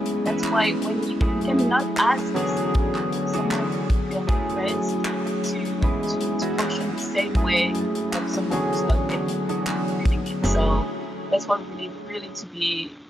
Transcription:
Already playing: tine electric piano G#3 B3 C#4 E4 G#4
0.06 closed hi-hat
0.26 clean electric guitar E3 C#4 E4 B4, closed hi-hat
0.44 clap, closed hi-hat
0.64 closed hi-hat
0.82 closed hi-hat
1.02 closed hi-hat
1.20 clean electric guitar F#2 A3 E4 G#4, tine electric piano F#3 A3 C#4 E4 G#4, kick, closed hi-hat
1.41 closed hi-hat
1.59 closed hi-hat
1.80 closed hi-hat
1.97 clap, closed hi-hat
2.18 muted clean electric guitar stroke, closed hi-hat
2.34 tine electric piano D3 F#3 B3 G#4 C#5, clean electric guitar E3 C#4 D4 F#4 G#4, closed hi-hat
2.57 closed hi-hat
2.74 kick, closed hi-hat
2.95 clap, closed hi-hat
3.13 closed hi-hat
3.33 clean electric guitar E3 C#4 D4 F#4 G#4, closed hi-hat
3.51 clap, closed hi-hat
3.72 closed hi-hat
3.90 kick, closed hi-hat
4.11 closed hi-hat
4.27 clean electric guitar F#2 A3 E4 G#4, tine electric piano F#3 A3 C#4 E4 G#4, kick, closed hi-hat
4.49 closed hi-hat
4.68 closed hi-hat
4.89 closed hi-hat
5.05 clap, closed hi-hat
5.26 muted clean electric guitar stroke, closed hi-hat
5.44 muted clean electric guitar stroke, closed hi-hat
5.65 closed hi-hat
5.81 clean electric guitar E3 C#4 E4 B4, tine electric piano G#3 B3 C#4 E4 G#4, kick, closed hi-hat
6.03 closed hi-hat
6.21 closed hi-hat
6.42 clean electric guitar E3 C#4 E4 F#4, closed hi-hat
6.59 clap, closed hi-hat
6.81 closed hi-hat
6.98 closed hi-hat
7.18 closed hi-hat
7.35 clean electric guitar F#2 A3 E4 G#4, tine electric piano F#3 A3 C#4 E4 G#4, kick, closed hi-hat
7.57 closed hi-hat
7.75 closed hi-hat
7.95 closed hi-hat
8.13 clap, closed hi-hat
8.33 muted clean electric guitar stroke, closed hi-hat
8.51 tine electric piano D3 F#3 B3 G#4 C#5, clean electric guitar E3 C#4 D4 F#4 G#4, closed hi-hat
8.73 closed hi-hat
8.90 kick, closed hi-hat
9.10 clap, closed hi-hat
9.28 closed hi-hat
9.49 clean electric guitar E3 C#4 D4 F#4 G#4, closed hi-hat
9.67 clap, closed hi-hat
9.88 closed hi-hat
10.05 kick, closed hi-hat
10.26 closed hi-hat
10.42 fm bass F#1, tine electric piano F#3 A3 C#4 E4, clean electric guitar A3 E4 G#4, snare, ride bell
10.46 tine electric piano G#4

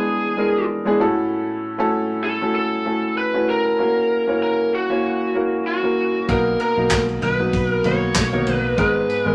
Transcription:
Already playing: grand piano E3 G#3 B3 D4 E4 G#4, lead electric guitar G#4
0.37 grand piano G#3 B3 D4 E4 A#4
0.85 grand piano G#3 B3 D4 E4 G#4
0.99 grand piano A2 A3 C#4 E4 F#4 A4
1.78 grand piano A3 C#4 E4 F#4 A4
2.24 lead electric guitar A4
2.41 grand piano A3 C#4 E4 F#4 A4
2.55 lead electric guitar A4
2.85 grand piano A3 C#4 E4 F#4 A4
3.18 lead electric guitar B4
3.34 grand piano A3 C#4 E4 F#4 B4
3.49 lead electric guitar A#4
3.78 grand piano A#3 C#4 E4 F#4 A#4
4.27 grand piano A#3 C#4 E4 F#4 C#5
4.43 lead electric guitar A#4
4.75 lead electric guitar F#4
4.90 grand piano A#3 C#4 E4 F#4 C#5
5.35 grand piano A#3 C#4 E4 F#4 A#4
5.67 lead electric guitar F#4
5.83 grand piano A#3 C#4 E4 F#4 A#4
6.28 picked electric bass B1, grand piano B2 A#3 B3 D#4 F#4 A#4, lead electric guitar A#4, kick, ride
6.60 lead electric guitar A#4, ride
6.77 picked electric bass B1, grand piano A#3 B3 D#4 F#4 A#4
6.90 picked electric bass B1, lead electric guitar A#4, kick, snare, clap, ride
7.09 ride
7.21 picked electric bass B1, lead electric guitar B4, floor tom, ride
7.39 grand piano F#3 B3 D#4 F#4 B4
7.53 picked electric bass B1, kick, ride
7.68 lead electric guitar A#4
7.84 picked electric bass B1, grand piano A#3 B3 D#4 F#4 A#4, lead electric guitar C#5, floor tom, ride
8.15 picked electric bass B1, kick, snare, clap, ride
8.32 grand piano A#3 B3 D#4 F#4 A#4, floor tom
8.46 picked electric bass B1, floor tom, ride
8.53 lead electric guitar B4
8.77 picked electric bass G#1, grand piano G#2 G#3 B3 D#4 G#4 B4, lead electric guitar B4, kick, ride
9.10 ride
9.24 picked electric bass G#1, grand piano G#3 B3 D#4 G#4 B4, lead electric guitar A#4

